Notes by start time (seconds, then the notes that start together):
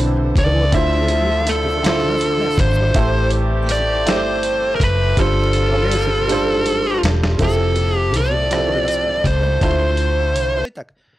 Already playing: B1 C3 D3 E3 G3 C4 D4 E4 G4 A4 B4
0.36 C#2 D5, kick, closed hi-hat
0.72 D2 D3 F3 A3 D4 E4 F4 A4 C5 E5, kick, closed hi-hat
1.08 closed hi-hat
1.47 A4, closed hi-hat
1.83 D3 D4 E4 F4 C5, snare, closed hi-hat
2.21 closed hi-hat
2.58 G#1 C5, kick, closed hi-hat
2.94 A1 E3 G3 A3 C4 E4 G4 A4 C5, kick, closed hi-hat
3.30 closed hi-hat
3.69 D5, closed hi-hat
4.06 G1 A3 E4 G4 C5 D5, snare, closed hi-hat
4.10 C5
4.43 closed hi-hat
4.75 A#4
4.80 F#1 B4, kick, closed hi-hat
5.17 G1 D3 F3 G3 C4 D4 F4 A4 C5, kick, closed hi-hat
5.53 closed hi-hat
5.91 closed hi-hat
6.28 G3 D4 F4 A4 C5, closed hi-hat
6.66 closed hi-hat
7.03 E1, snare, closed hi-hat
7.23 snare
7.39 F1 F3 C4 E4 G4 A4, kick, closed hi-hat
7.76 closed hi-hat
7.98 G4
8.14 C2 D5, closed hi-hat
8.51 F3 C4 E4 G4 A4, cross-stick, closed hi-hat
8.88 closed hi-hat
9.24 C#2 C5, kick, closed hi-hat
9.61 D2 D3 A3 E4 F4 C5, kick, closed hi-hat
9.97 closed hi-hat
10.36 C2, closed hi-hat